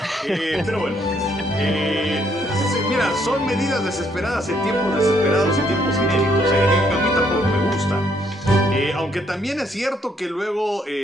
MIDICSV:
0, 0, Header, 1, 11, 480
1, 0, Start_track
1, 0, Key_signature, 1, "major"
1, 0, Tempo, 491803
1, 513, Time_signature, 2, 2, 24, 8
1, 6752, Tempo, 512821
1, 9510, End_track
2, 0, Start_track
2, 0, Title_t, "Flute"
2, 0, Program_c, 0, 73
2, 4361, Note_on_c, 0, 83, 43
2, 4841, Note_on_c, 0, 86, 41
2, 4856, Note_off_c, 0, 83, 0
2, 5298, Note_off_c, 0, 86, 0
2, 5304, Note_on_c, 0, 84, 49
2, 5778, Note_off_c, 0, 84, 0
2, 5792, Note_on_c, 0, 84, 51
2, 6260, Note_off_c, 0, 84, 0
2, 6265, Note_on_c, 0, 83, 50
2, 6759, Note_on_c, 0, 84, 49
2, 6773, Note_off_c, 0, 83, 0
2, 7222, Note_on_c, 0, 83, 41
2, 7236, Note_off_c, 0, 84, 0
2, 7956, Note_off_c, 0, 83, 0
2, 8203, Note_on_c, 0, 83, 54
2, 8470, Note_off_c, 0, 83, 0
2, 9510, End_track
3, 0, Start_track
3, 0, Title_t, "Violin section"
3, 0, Program_c, 1, 48
3, 512, Note_on_c, 1, 79, 44
3, 590, Note_off_c, 1, 79, 0
3, 756, Note_on_c, 1, 83, 44
3, 834, Note_off_c, 1, 83, 0
3, 989, Note_on_c, 1, 81, 48
3, 1226, Note_off_c, 1, 81, 0
3, 1233, Note_on_c, 1, 79, 50
3, 1472, Note_off_c, 1, 79, 0
3, 1488, Note_on_c, 1, 76, 57
3, 1599, Note_off_c, 1, 76, 0
3, 1616, Note_on_c, 1, 74, 50
3, 1712, Note_on_c, 1, 72, 49
3, 1722, Note_off_c, 1, 74, 0
3, 1790, Note_off_c, 1, 72, 0
3, 1955, Note_on_c, 1, 79, 59
3, 2416, Note_off_c, 1, 79, 0
3, 2433, Note_on_c, 1, 83, 67
3, 2665, Note_off_c, 1, 83, 0
3, 2669, Note_on_c, 1, 84, 57
3, 2898, Note_on_c, 1, 83, 58
3, 2904, Note_off_c, 1, 84, 0
3, 3255, Note_off_c, 1, 83, 0
3, 3267, Note_on_c, 1, 81, 41
3, 3385, Note_off_c, 1, 81, 0
3, 3396, Note_on_c, 1, 79, 45
3, 3881, Note_off_c, 1, 79, 0
3, 4372, Note_on_c, 1, 83, 42
3, 4815, Note_off_c, 1, 83, 0
3, 4870, Note_on_c, 1, 86, 40
3, 5324, Note_off_c, 1, 86, 0
3, 5339, Note_on_c, 1, 84, 55
3, 5795, Note_off_c, 1, 84, 0
3, 5812, Note_on_c, 1, 84, 53
3, 5890, Note_off_c, 1, 84, 0
3, 6053, Note_on_c, 1, 83, 49
3, 6749, Note_off_c, 1, 83, 0
3, 6768, Note_on_c, 1, 86, 45
3, 7226, Note_off_c, 1, 86, 0
3, 7236, Note_on_c, 1, 83, 42
3, 8008, Note_off_c, 1, 83, 0
3, 8217, Note_on_c, 1, 79, 57
3, 8477, Note_off_c, 1, 79, 0
3, 9510, End_track
4, 0, Start_track
4, 0, Title_t, "Oboe"
4, 0, Program_c, 2, 68
4, 4373, Note_on_c, 2, 79, 48
4, 5762, Note_off_c, 2, 79, 0
4, 5807, Note_on_c, 2, 79, 49
4, 6268, Note_off_c, 2, 79, 0
4, 6286, Note_on_c, 2, 79, 55
4, 6771, Note_on_c, 2, 78, 47
4, 6785, Note_off_c, 2, 79, 0
4, 7227, Note_off_c, 2, 78, 0
4, 7232, Note_on_c, 2, 79, 39
4, 7947, Note_off_c, 2, 79, 0
4, 8198, Note_on_c, 2, 79, 50
4, 8400, Note_off_c, 2, 79, 0
4, 9510, End_track
5, 0, Start_track
5, 0, Title_t, "Clarinet"
5, 0, Program_c, 3, 71
5, 4348, Note_on_c, 3, 74, 37
5, 5313, Note_on_c, 3, 76, 44
5, 5328, Note_off_c, 3, 74, 0
5, 5788, Note_off_c, 3, 76, 0
5, 5793, Note_on_c, 3, 76, 52
5, 6261, Note_off_c, 3, 76, 0
5, 6268, Note_on_c, 3, 74, 52
5, 6718, Note_off_c, 3, 74, 0
5, 6759, Note_on_c, 3, 74, 48
5, 7221, Note_off_c, 3, 74, 0
5, 7227, Note_on_c, 3, 74, 36
5, 7944, Note_off_c, 3, 74, 0
5, 8206, Note_on_c, 3, 74, 47
5, 8405, Note_off_c, 3, 74, 0
5, 9510, End_track
6, 0, Start_track
6, 0, Title_t, "Viola section"
6, 0, Program_c, 4, 48
6, 507, Note_on_c, 4, 55, 34
6, 515, Note_on_c, 4, 62, 31
6, 1433, Note_off_c, 4, 62, 0
6, 1475, Note_on_c, 4, 64, 39
6, 2379, Note_off_c, 4, 55, 0
6, 2423, Note_off_c, 4, 64, 0
6, 2427, Note_on_c, 4, 62, 43
6, 2428, Note_on_c, 4, 55, 43
6, 2893, Note_off_c, 4, 55, 0
6, 2901, Note_on_c, 4, 57, 37
6, 3384, Note_on_c, 4, 55, 30
6, 3387, Note_off_c, 4, 57, 0
6, 4135, Note_off_c, 4, 62, 0
6, 4166, Note_off_c, 4, 55, 0
6, 4368, Note_on_c, 4, 67, 58
6, 4590, Note_off_c, 4, 67, 0
6, 4612, Note_on_c, 4, 71, 63
6, 4690, Note_off_c, 4, 71, 0
6, 4848, Note_on_c, 4, 69, 63
6, 5080, Note_off_c, 4, 69, 0
6, 5092, Note_on_c, 4, 67, 62
6, 5320, Note_on_c, 4, 64, 73
6, 5325, Note_off_c, 4, 67, 0
6, 5368, Note_off_c, 4, 64, 0
6, 5451, Note_on_c, 4, 62, 61
6, 5496, Note_off_c, 4, 62, 0
6, 5571, Note_on_c, 4, 60, 66
6, 5798, Note_off_c, 4, 60, 0
6, 5800, Note_on_c, 4, 67, 76
6, 6274, Note_off_c, 4, 67, 0
6, 6279, Note_on_c, 4, 71, 75
6, 6516, Note_off_c, 4, 71, 0
6, 6527, Note_on_c, 4, 72, 70
6, 6605, Note_off_c, 4, 72, 0
6, 6766, Note_on_c, 4, 71, 65
6, 7107, Note_off_c, 4, 71, 0
6, 7120, Note_on_c, 4, 69, 48
6, 7228, Note_on_c, 4, 67, 51
6, 7231, Note_off_c, 4, 69, 0
6, 7705, Note_off_c, 4, 67, 0
6, 8202, Note_on_c, 4, 67, 63
6, 8469, Note_off_c, 4, 67, 0
6, 9510, End_track
7, 0, Start_track
7, 0, Title_t, "Violin section"
7, 0, Program_c, 5, 48
7, 514, Note_on_c, 5, 71, 33
7, 517, Note_on_c, 5, 55, 30
7, 627, Note_off_c, 5, 55, 0
7, 643, Note_on_c, 5, 59, 29
7, 755, Note_on_c, 5, 62, 29
7, 759, Note_off_c, 5, 59, 0
7, 874, Note_off_c, 5, 62, 0
7, 874, Note_on_c, 5, 67, 32
7, 990, Note_on_c, 5, 62, 30
7, 994, Note_off_c, 5, 67, 0
7, 1111, Note_off_c, 5, 62, 0
7, 1130, Note_on_c, 5, 59, 32
7, 1241, Note_off_c, 5, 59, 0
7, 1241, Note_on_c, 5, 55, 32
7, 1354, Note_on_c, 5, 59, 37
7, 1356, Note_off_c, 5, 55, 0
7, 1433, Note_off_c, 5, 71, 0
7, 1472, Note_off_c, 5, 59, 0
7, 1485, Note_on_c, 5, 72, 42
7, 1487, Note_on_c, 5, 55, 37
7, 1591, Note_off_c, 5, 55, 0
7, 1614, Note_on_c, 5, 60, 37
7, 1717, Note_on_c, 5, 64, 36
7, 1721, Note_off_c, 5, 60, 0
7, 1832, Note_off_c, 5, 64, 0
7, 1839, Note_on_c, 5, 67, 39
7, 1951, Note_on_c, 5, 64, 37
7, 1952, Note_off_c, 5, 67, 0
7, 2068, Note_off_c, 5, 64, 0
7, 2085, Note_on_c, 5, 60, 41
7, 2194, Note_off_c, 5, 60, 0
7, 2209, Note_on_c, 5, 55, 40
7, 2315, Note_off_c, 5, 55, 0
7, 2319, Note_on_c, 5, 60, 41
7, 2425, Note_on_c, 5, 55, 43
7, 2428, Note_off_c, 5, 72, 0
7, 2429, Note_off_c, 5, 60, 0
7, 2434, Note_on_c, 5, 71, 44
7, 2534, Note_off_c, 5, 55, 0
7, 2536, Note_on_c, 5, 59, 40
7, 2657, Note_off_c, 5, 59, 0
7, 2683, Note_on_c, 5, 62, 36
7, 2785, Note_on_c, 5, 67, 36
7, 2791, Note_off_c, 5, 62, 0
7, 2896, Note_off_c, 5, 71, 0
7, 2902, Note_off_c, 5, 67, 0
7, 2904, Note_on_c, 5, 57, 35
7, 2908, Note_on_c, 5, 72, 37
7, 3014, Note_off_c, 5, 57, 0
7, 3018, Note_on_c, 5, 60, 32
7, 3140, Note_off_c, 5, 60, 0
7, 3144, Note_on_c, 5, 62, 31
7, 3265, Note_off_c, 5, 62, 0
7, 3270, Note_on_c, 5, 66, 29
7, 3376, Note_on_c, 5, 71, 30
7, 3378, Note_on_c, 5, 55, 28
7, 3389, Note_off_c, 5, 66, 0
7, 3390, Note_off_c, 5, 72, 0
7, 3496, Note_off_c, 5, 55, 0
7, 3506, Note_on_c, 5, 59, 26
7, 3624, Note_on_c, 5, 62, 27
7, 3631, Note_off_c, 5, 59, 0
7, 3750, Note_off_c, 5, 62, 0
7, 3750, Note_on_c, 5, 67, 27
7, 3868, Note_on_c, 5, 62, 25
7, 3874, Note_off_c, 5, 67, 0
7, 3974, Note_on_c, 5, 59, 27
7, 3995, Note_off_c, 5, 62, 0
7, 4100, Note_on_c, 5, 55, 25
7, 4109, Note_off_c, 5, 59, 0
7, 4162, Note_off_c, 5, 71, 0
7, 4212, Note_on_c, 5, 59, 28
7, 4232, Note_off_c, 5, 55, 0
7, 4338, Note_on_c, 5, 79, 42
7, 4346, Note_on_c, 5, 76, 37
7, 4348, Note_off_c, 5, 59, 0
7, 4797, Note_off_c, 5, 79, 0
7, 4802, Note_off_c, 5, 76, 0
7, 4824, Note_on_c, 5, 78, 40
7, 4825, Note_on_c, 5, 74, 41
7, 5301, Note_off_c, 5, 78, 0
7, 5311, Note_off_c, 5, 74, 0
7, 5316, Note_on_c, 5, 76, 44
7, 5317, Note_off_c, 5, 76, 0
7, 5317, Note_on_c, 5, 76, 48
7, 5777, Note_off_c, 5, 76, 0
7, 5789, Note_on_c, 5, 76, 53
7, 6289, Note_on_c, 5, 79, 50
7, 6731, Note_off_c, 5, 76, 0
7, 6762, Note_off_c, 5, 79, 0
7, 6764, Note_on_c, 5, 74, 48
7, 6768, Note_on_c, 5, 78, 45
7, 7233, Note_off_c, 5, 74, 0
7, 7235, Note_off_c, 5, 78, 0
7, 7243, Note_on_c, 5, 79, 37
7, 7244, Note_on_c, 5, 74, 37
7, 7997, Note_off_c, 5, 74, 0
7, 8012, Note_off_c, 5, 79, 0
7, 8200, Note_on_c, 5, 71, 51
7, 8206, Note_on_c, 5, 74, 49
7, 8468, Note_off_c, 5, 71, 0
7, 8472, Note_off_c, 5, 74, 0
7, 9510, End_track
8, 0, Start_track
8, 0, Title_t, "French horn section"
8, 0, Program_c, 6, 60
8, 4347, Note_on_c, 6, 50, 46
8, 4350, Note_on_c, 6, 59, 44
8, 5273, Note_off_c, 6, 50, 0
8, 5275, Note_off_c, 6, 59, 0
8, 5314, Note_on_c, 6, 52, 51
8, 5314, Note_on_c, 6, 60, 52
8, 5778, Note_off_c, 6, 52, 0
8, 5779, Note_off_c, 6, 60, 0
8, 5790, Note_on_c, 6, 52, 52
8, 5791, Note_on_c, 6, 60, 52
8, 6259, Note_off_c, 6, 52, 0
8, 6260, Note_off_c, 6, 60, 0
8, 6279, Note_on_c, 6, 62, 55
8, 6283, Note_on_c, 6, 55, 53
8, 6724, Note_off_c, 6, 62, 0
8, 6726, Note_off_c, 6, 55, 0
8, 6758, Note_on_c, 6, 54, 47
8, 6760, Note_on_c, 6, 60, 50
8, 7230, Note_off_c, 6, 54, 0
8, 7231, Note_off_c, 6, 60, 0
8, 7236, Note_on_c, 6, 59, 40
8, 7240, Note_on_c, 6, 55, 40
8, 7963, Note_off_c, 6, 59, 0
8, 7965, Note_off_c, 6, 55, 0
8, 8203, Note_on_c, 6, 55, 55
8, 8205, Note_on_c, 6, 59, 53
8, 8403, Note_off_c, 6, 55, 0
8, 8404, Note_off_c, 6, 59, 0
8, 9510, End_track
9, 0, Start_track
9, 0, Title_t, "Cello section"
9, 0, Program_c, 7, 48
9, 506, Note_on_c, 7, 43, 34
9, 910, Note_off_c, 7, 43, 0
9, 995, Note_on_c, 7, 38, 37
9, 1393, Note_off_c, 7, 38, 0
9, 1470, Note_on_c, 7, 43, 42
9, 1867, Note_off_c, 7, 43, 0
9, 1945, Note_on_c, 7, 43, 45
9, 2341, Note_off_c, 7, 43, 0
9, 2421, Note_on_c, 7, 43, 45
9, 2819, Note_off_c, 7, 43, 0
9, 2900, Note_on_c, 7, 38, 41
9, 3304, Note_off_c, 7, 38, 0
9, 3384, Note_on_c, 7, 43, 34
9, 3794, Note_off_c, 7, 43, 0
9, 3871, Note_on_c, 7, 40, 34
9, 4101, Note_off_c, 7, 40, 0
9, 4121, Note_on_c, 7, 38, 29
9, 4361, Note_on_c, 7, 43, 43
9, 4364, Note_off_c, 7, 38, 0
9, 6231, Note_off_c, 7, 43, 0
9, 6279, Note_on_c, 7, 43, 50
9, 6748, Note_off_c, 7, 43, 0
9, 6759, Note_on_c, 7, 38, 49
9, 7221, Note_off_c, 7, 38, 0
9, 7226, Note_on_c, 7, 43, 41
9, 8004, Note_off_c, 7, 43, 0
9, 8196, Note_on_c, 7, 43, 56
9, 8466, Note_off_c, 7, 43, 0
9, 9510, End_track
10, 0, Start_track
10, 0, Title_t, "Timpani"
10, 0, Program_c, 8, 47
10, 7240, Note_on_c, 8, 43, 53
10, 7928, Note_off_c, 8, 43, 0
10, 8206, Note_on_c, 8, 43, 62
10, 8427, Note_off_c, 8, 43, 0
10, 9510, End_track
11, 0, Start_track
11, 0, Title_t, "Double bass section"
11, 0, Program_c, 10, 48
11, 512, Note_on_c, 10, 31, 36
11, 893, Note_off_c, 10, 31, 0
11, 1470, Note_on_c, 10, 31, 44
11, 1847, Note_off_c, 10, 31, 0
11, 2420, Note_on_c, 10, 31, 50
11, 2798, Note_off_c, 10, 31, 0
11, 2895, Note_on_c, 10, 38, 40
11, 3281, Note_off_c, 10, 38, 0
11, 3381, Note_on_c, 10, 31, 34
11, 3772, Note_off_c, 10, 31, 0
11, 4356, Note_on_c, 10, 31, 49
11, 6229, Note_off_c, 10, 31, 0
11, 6278, Note_on_c, 10, 31, 55
11, 6747, Note_off_c, 10, 31, 0
11, 6763, Note_on_c, 10, 38, 51
11, 7223, Note_off_c, 10, 38, 0
11, 7238, Note_on_c, 10, 31, 44
11, 8009, Note_off_c, 10, 31, 0
11, 8200, Note_on_c, 10, 31, 59
11, 8468, Note_off_c, 10, 31, 0
11, 9510, End_track
0, 0, End_of_file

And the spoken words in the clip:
Eh, pero bueno, eh, mira, son medidas desesperadas en tiempos desesperados y tiempos inéditos. Eh, a mí tampoco me gustan. aunque también es cierto que luego,